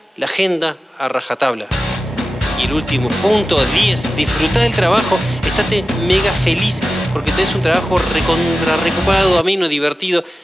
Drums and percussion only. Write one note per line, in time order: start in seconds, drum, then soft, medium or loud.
1.71 kick loud
1.71 ride loud
1.95 ride medium
2.18 snare loud
2.18 ride loud
2.41 kick loud
2.41 ride medium
2.64 kick medium
2.64 ride medium
2.87 ride medium
3.10 snare loud
3.10 ride loud
3.33 ride medium
3.56 kick loud
3.56 ride loud
3.81 ride medium
4.04 snare loud
4.04 ride loud
4.27 kick loud
4.27 ride medium
4.50 kick medium
4.50 ride medium
4.74 ride medium
4.97 snare loud
4.97 ride loud
5.21 ride medium
5.43 kick loud
5.43 ride medium
5.66 ride medium
5.89 snare loud
5.89 ride loud
6.12 kick loud
6.12 ride medium
6.35 kick medium
6.35 ride loud
6.59 ride medium
6.82 snare loud
6.82 ride medium
7.05 ride medium
7.28 kick loud
7.28 ride loud
7.51 ride medium
7.74 snare loud
7.74 ride loud
7.96 kick loud
7.96 ride medium
8.20 kick loud
8.20 ride medium
8.43 ride medium
8.67 snare loud
8.67 ride medium
8.90 snare medium
9.01 floor tom medium
9.13 kick loud
9.13 crash loud
9.36 ride medium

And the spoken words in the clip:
la agenda a rajatabla. Y el último punto, 10. Disfrutá del trabajo, estate mega feliz porque tenés un trabajo recontra recopado, ameno, divertido,